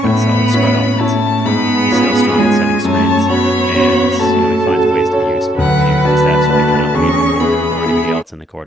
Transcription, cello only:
\new Staff \with { instrumentName = "Cello" } { \time 6/8 \key a \major \tempo 4. = 44 b4 a8 b4 gis8 | a8 b4 a8 r4 | fis8 a4 cis'8 b4 | }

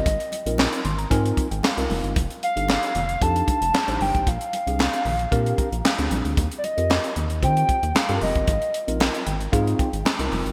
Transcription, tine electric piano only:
\new Staff \with { instrumentName = "Tine electric piano" } { \time 4/4 \key aes \lydian \tempo 4 = 114 << { r4. c'''16 bes''16 aes''8. g''16 f''4 | r1 | r2 r8 bes''8 f''4 | r1 |
r4. g''8 f''8 g''8 aes''8 bes''8 | } \\ { r8. <c' ees' f' bes'>8. r8 <c' ees' f' bes'>8. r8 <c' ees' f' bes'>8. | r8. <d' ees' g' a'>8. r8 <d' ees' g' a'>8. r8 <d' ees' g' c''>8. | r8. <c' d' g' aes'>8. r8 <c' d' g' bes'>8. r8 <c' d' g' aes'>8. | r8. <c' f' g' bes'>8. r8 <c' f' g' c''>8. r8 <c' f' g' a' bes'>8. |
r8. <c' ees' f' bes'>8. r8 <c' ees' f' aes'>8. r8 <c' ees' f' bes'>8. | } >> }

